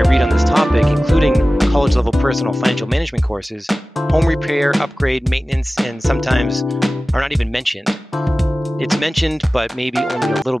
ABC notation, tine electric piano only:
X:1
M:4/4
L:1/8
Q:1/4=115
K:C
V:1 name="Tine electric piano"
[EFAc] [EFAB]3 [DFAc]3 z | [C,DEGB]3 z4 [D,EFAc]- | [D,EFAc]2 z4 z [D,EFAB] | [C,DEGB]3 z4 [D,EFAc]- |
[D,EFAc]2 z4 z [D,EFAd] |]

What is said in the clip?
read on this topic, including college level personal financial management courses, home repair, upgrade, maintenance, and sometimes are not even mentioned. It's mentioned, but maybe only a little